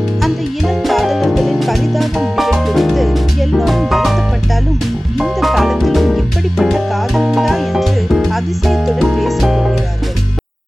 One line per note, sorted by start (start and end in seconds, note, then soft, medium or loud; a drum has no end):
0.00 0.21 G#2 medium
0.00 0.41 F3 medium
0.00 0.41 A#3 medium
0.00 0.42 D#4 medium
0.00 0.42 G#4 medium
0.08 ride soft
0.21 0.44 C3 medium
0.21 hi-hat pedal medium
0.21 ride medium
0.46 muted upright bass stroke soft
0.46 ride soft
0.59 0.82 F2 medium
0.59 ride medium
0.63 0.86 F4 medium
0.63 0.86 G#4 medium
0.63 0.86 C5 medium
0.63 0.86 F5 medium
0.84 muted upright bass stroke soft
0.84 snare medium
0.84 ride soft
0.89 1.00 G#4 medium
0.89 1.00 D#5 medium
0.89 1.00 F5 medium
0.89 1.00 G#5 loud
0.98 1.35 G2 medium
0.98 hi-hat pedal medium
0.98 ride medium
1.03 1.25 G4 medium
1.03 1.25 C5 medium
1.03 1.25 D#5 medium
1.03 1.24 G5 medium
1.22 1.34 D#3 medium
1.22 1.34 G#3 medium
1.22 1.35 D4 medium
1.22 1.36 F4 medium
1.22 ride soft
1.36 1.73 C3 medium
1.36 1.94 D#3 medium
1.36 1.94 G#3 soft
1.36 1.94 D4 soft
1.36 1.95 F4 medium
1.36 ride medium
1.61 snare soft
1.74 2.11 A#2 medium
1.74 hi-hat pedal medium
1.74 ride medium
2.00 snare medium
2.00 ride medium
2.12 2.35 G2 medium
2.12 2.38 A#4 medium
2.12 2.37 G5 medium
2.12 2.36 A#5 medium
2.12 ride medium
2.16 2.39 D#5 medium
2.37 2.51 D5 medium
2.37 2.51 G5 medium
2.37 2.51 A#5 medium
2.37 2.51 D6 loud
2.37 muted upright bass stroke soft
2.37 snare soft
2.51 2.88 D#2 medium
2.51 2.76 C5 medium
2.51 2.76 D#5 medium
2.51 2.76 G5 medium
2.51 2.76 C6 medium
2.51 hi-hat pedal medium
2.51 ride medium
2.65 snare soft
2.74 3.25 D#3 medium
2.74 3.25 G#3 medium
2.74 3.25 D4 medium
2.74 3.25 F4 medium
2.74 snare soft
2.74 ride soft
2.89 3.26 C2 medium
2.89 ride medium
3.15 snare soft
3.27 3.65 D2 medium
3.27 hi-hat pedal medium
3.27 ride medium
3.52 3.65 F3 medium
3.52 3.65 A#3 medium
3.52 3.65 D#4 medium
3.52 3.65 G4 medium
3.66 3.80 A#1 medium
3.66 3.91 C5 medium
3.66 3.91 D#5 medium
3.66 3.91 G5 medium
3.66 3.90 C6 medium
3.66 snare soft
3.66 ride medium
3.79 3.91 G1 medium
3.91 4.04 D#1 medium
3.91 4.05 D#5 medium
3.91 4.04 A#5 loud
3.91 4.05 C6 medium
3.91 4.05 D#6 loud
3.91 kick medium
4.04 4.42 G#1 medium
4.04 4.29 D5 medium
4.04 4.29 G5 medium
4.04 4.29 A#5 medium
4.04 4.29 D6 medium
4.04 snare soft
4.04 hi-hat pedal medium
4.04 ride medium
4.29 kick medium
4.43 4.80 G1 loud
4.43 ride medium
4.81 4.94 A#1 medium
4.81 snare soft
4.81 hi-hat pedal medium
4.81 ride medium
4.94 5.06 G1 medium
5.05 5.18 D#1 medium
5.05 kick medium
5.18 5.56 C2 medium
5.18 5.44 C5 medium
5.18 5.42 D#5 medium
5.18 5.43 G5 medium
5.18 5.42 C6 medium
5.18 ride medium
5.42 5.57 D#5 medium
5.42 5.57 A#5 medium
5.42 5.57 C6 medium
5.42 5.56 D#6 loud
5.42 snare medium
5.56 5.94 D2 medium
5.56 5.79 F#3 medium
5.56 5.79 B3 medium
5.56 5.80 E4 medium
5.56 5.80 G#4 medium
5.56 5.73 D5 medium
5.56 5.72 G5 medium
5.56 5.73 A#5 medium
5.56 5.73 D6 loud
5.56 hi-hat pedal medium
5.56 ride medium
5.80 6.15 F3 medium
5.80 6.15 A#3 medium
5.80 6.15 D#4 medium
5.80 5.94 G4 medium
5.80 kick medium
5.80 ride medium
5.94 6.09 D#2 loud
5.94 6.17 G#3 medium
5.94 6.17 D4 medium
5.94 6.18 G4 medium
5.94 6.18 A#4 medium
5.94 snare soft
5.94 ride medium
6.09 6.19 C2 medium
6.19 6.32 A#1 medium
6.19 kick medium
6.32 6.70 F2 medium
6.32 hi-hat pedal medium
6.32 ride medium
6.57 6.70 G3 medium
6.57 6.70 C4 medium
6.57 6.71 F4 medium
6.57 6.71 G#4 medium
6.57 ride medium
6.71 7.08 G2 medium
6.71 7.09 G4 medium
6.71 7.09 D5 medium
6.71 7.08 D#5 medium
6.71 7.08 G5 medium
6.71 ride medium
7.09 7.47 A#2 medium
7.09 hi-hat pedal medium
7.09 ride medium
7.14 7.35 A#4 medium
7.14 7.35 D#5 medium
7.14 7.36 G5 medium
7.14 7.35 A#5 medium
7.33 7.49 A#4 medium
7.33 7.49 D#5 medium
7.33 7.49 A#5 loud
7.33 ride soft
7.37 7.49 G5 medium
7.48 7.85 F2 medium
7.48 7.73 G4 medium
7.48 7.74 C5 medium
7.48 7.73 D#5 medium
7.48 7.73 G5 medium
7.48 ride medium
7.75 7.87 G4 medium
7.75 7.87 C5 medium
7.75 7.87 D#5 medium
7.75 7.87 G5 medium
7.86 7.98 G2 medium
7.86 hi-hat pedal medium
7.86 ride medium
7.98 8.11 F2 medium
8.10 8.23 D#2 medium
8.10 8.23 F3 medium
8.10 8.23 A#3 medium
8.10 8.23 D#4 medium
8.10 8.23 G#4 medium
8.10 kick medium
8.10 ride medium
8.24 8.61 F2 medium
8.24 ride medium
8.62 8.99 D#2 medium
8.62 8.99 G#4 medium
8.62 8.99 D#5 medium
8.62 8.99 F5 medium
8.62 8.99 G#5 medium
8.62 hi-hat pedal medium
8.62 ride medium
8.87 ride soft
9.00 9.38 C2 medium
9.00 9.58 F3 medium
9.00 9.58 A#3 medium
9.00 9.58 D#4 medium
9.00 9.59 G#4 medium
9.00 9.25 A#4 medium
9.00 9.24 A#5 medium
9.00 ride medium
9.26 9.39 A#4 medium
9.26 9.39 A#5 medium
9.39 9.76 A#1 loud
9.39 9.64 G4 medium
9.39 9.64 C5 medium
9.39 9.64 G5 medium
9.39 hi-hat pedal medium
9.39 ride medium
9.43 9.63 D#5 medium
9.65 9.78 G4 medium
9.65 9.78 C5 medium
9.65 9.77 D#5 medium
9.65 9.78 G5 medium
9.77 10.14 G#1 medium
9.77 ride medium
10.02 snare soft
10.15 10.38 G1 medium
10.15 hi-hat pedal medium
10.15 ride medium